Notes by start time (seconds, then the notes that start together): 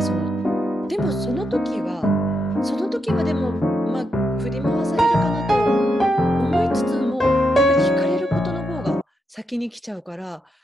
Already playing: G2 B3 D#4 D#5
0.45 G3 B3 D#4 F4
0.98 C2 C3
1.52 A#3 C4 D#4
2.03 G1 G2
2.55 A#3 C4 D#4
3.08 F2 A3
3.61 F3 A3 C#4 D#4
4.13 C2 C3
4.64 F3 A3 C#4 D#4
4.98 A#4 A#5
5.14 A#1
5.49 G#4 G#5
5.66 G#3 A#3 C4 C#4
6.00 G4 G5
6.18 F1 F2
6.53 F4 F5
6.70 G#3 A#3 C4 C#4
7.20 D#2 C4 C5
7.56 C#4 C#5
7.77 F3 G3 C#4 D#4
8.31 A#1
8.86 F3 G3 C#4 D#4